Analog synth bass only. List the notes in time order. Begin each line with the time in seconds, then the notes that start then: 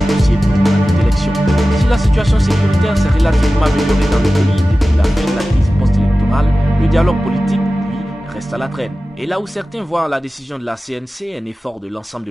0.19 G1
0.43 A#1
0.55 G2
0.89 F2
1.47 D2
2.04 G1
2.27 A#1
2.40 G2
2.73 F2
2.96 G1
3.19 A#1
3.43 G1
3.89 G1
4.12 A#1
4.24 G2
4.58 F2
4.81 D2
5.04 F1
5.50 G1